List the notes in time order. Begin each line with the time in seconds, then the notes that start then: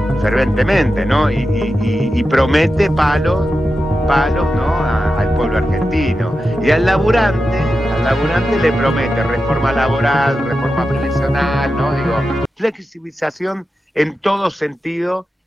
Already playing: G#1 G#3 D#4 A#4 B4
0.09 C#3
0.22 G#2
0.35 G#3
0.48 G#2
0.60 G#2
0.73 C#3
0.86 G#2
0.98 G#3
1.11 G#2
1.23 G#2
1.36 C#3
1.49 G#2
1.62 G#3
1.74 G#2
1.87 G#2
2.00 C#3
2.12 D#1 D#2 D#3
2.25 D#3
2.38 D#2
2.50 D#2
2.63 G#2
2.76 D#2
2.89 D#3 F#4
3.02 D#2
3.14 D#2
3.27 G#2
3.40 D#2
3.52 D#3
3.65 D#2
3.78 D#2
3.91 G#2
4.03 D#2
4.16 D#3
4.29 D#2
4.42 D#2
4.54 G#2
4.67 D#2
4.80 D#3
4.93 D#2
5.05 D#2
5.18 G#2
5.31 D#2
5.43 A#3
5.56 D#2
5.69 F#2
5.82 F#3
5.94 D#2
6.07 F#2
6.20 A#1 A#2
6.32 D#3 G#4
6.45 A#2
6.54 A#3
6.70 A#2
6.83 A#2 C#5
6.96 D#3
7.09 A#2
7.22 A#3
7.34 A#2
7.47 A#2
7.59 D#3
7.72 A#2
7.85 A#3
7.98 A#2
8.10 A#2
8.23 D#3
8.36 A#2
8.48 A#3
8.61 A#2
8.74 A#2
8.87 D#3
8.99 A#2
9.12 A#3
9.24 A#2
9.37 A#2
9.50 D#3
9.63 A#2
9.76 A#3
9.88 A#2
10.01 A#2
10.14 D#3
10.26 C#2 C#3
10.39 C#4
10.52 C#3
10.65 C#3 G#3
10.77 F3
10.90 C#3
11.03 C#4 F4
11.16 C#3
11.28 C#3
11.41 F3
11.54 C#3
11.67 C#4
11.79 C#3
11.92 C#3
12.04 F3
12.17 C#3
12.30 C#4